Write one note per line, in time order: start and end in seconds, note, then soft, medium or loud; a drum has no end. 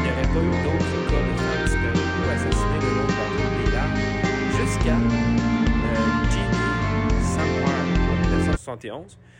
0.00 0.22 D#2 medium
0.00 0.24 D3 medium
0.00 2.49 F3 medium
0.00 0.30 A3 medium
0.00 0.52 C4 medium
0.00 4.77 C4 medium
0.00 0.22 D4 medium
0.00 0.55 F4 medium
0.00 0.49 C7 medium
0.24 0.65 F1 medium
0.24 2.53 F2 medium
0.24 2.50 D#4 medium
0.24 2.50 G4 medium
0.24 2.50 A#4 medium
0.24 kick loud
0.24 closed hi-hat medium
0.52 1.09 D#4 medium
0.52 closed hi-hat soft
0.67 0.94 F1 medium
0.80 1.38 G4 medium
0.80 snare loud
0.80 closed hi-hat medium
1.09 1.64 A#1 medium
1.09 1.66 D#4 medium
1.09 kick medium
1.09 closed hi-hat soft
1.37 1.52 F4 medium
1.37 closed hi-hat medium
1.52 1.94 G4 medium
1.67 2.21 F1 medium
1.67 2.80 D#4 medium
1.67 kick medium
1.67 closed hi-hat soft
1.95 3.09 G4 medium
1.95 snare medium
1.95 closed hi-hat medium
2.23 2.51 F1 medium
2.23 2.58 A#3 medium
2.23 closed hi-hat soft
2.52 3.34 G#1 medium
2.52 4.81 G#3 medium
2.52 4.79 G#3 medium
2.52 4.79 G4 medium
2.52 kick loud
2.52 closed hi-hat medium
2.81 3.37 D#4 medium
2.81 closed hi-hat soft
3.09 3.65 G4 medium
3.09 4.23 A#6 soft
3.09 snare loud
3.09 closed hi-hat medium
3.38 3.65 G#1 medium
3.38 3.94 D#4 medium
3.38 closed hi-hat soft
3.66 4.48 G#1 loud
3.66 4.23 G4 medium
3.66 kick medium
3.66 closed hi-hat medium
3.95 4.87 D#4 soft
3.95 closed hi-hat soft
4.24 4.87 G4 medium
4.24 5.07 C7 medium
4.24 snare medium
4.24 closed hi-hat medium
4.53 4.80 G#1 medium
4.53 4.87 C4 medium
4.53 closed hi-hat soft
4.81 5.22 A#1 loud
4.81 7.10 A#2 medium
4.81 7.08 A3 medium
4.81 7.07 A#3 medium
4.81 7.07 D4 medium
4.81 kick loud
4.81 closed hi-hat medium
5.10 5.66 D4 medium
5.10 closed hi-hat soft
5.24 5.51 A#1 medium
5.38 5.95 F4 medium
5.38 snare loud
5.38 closed hi-hat medium
5.67 6.21 D2 medium
5.67 6.23 D4 medium
5.67 kick medium
5.67 closed hi-hat soft
5.95 6.53 F4 medium
5.95 closed hi-hat medium
6.24 6.79 A#1 medium
6.24 7.16 D4 medium
6.24 kick medium
6.24 closed hi-hat soft
6.52 7.67 F4 medium
6.52 snare medium
6.52 closed hi-hat medium
6.81 7.08 G1 medium
6.81 7.70 A3 medium
6.81 closed hi-hat soft
7.10 7.92 F1 loud
7.10 8.57 F2 medium
7.10 8.57 F3 medium
7.10 8.57 C4 medium
7.10 8.57 D#4 medium
7.10 8.57 G4 medium
7.10 8.57 A4 medium
7.10 kick loud
7.10 closed hi-hat medium
7.39 7.95 C4 medium
7.39 closed hi-hat soft
7.66 8.24 G4 medium
7.66 snare loud
7.66 closed hi-hat medium
7.95 8.23 F1 medium
7.95 8.52 C4 medium
7.95 kick medium
7.95 closed hi-hat soft
8.24 8.57 F1 loud
8.24 8.57 G4 medium
8.24 kick medium
8.24 closed hi-hat medium
8.53 8.57 C4 soft
8.53 8.57 F6 soft
8.53 kick medium
8.53 closed hi-hat soft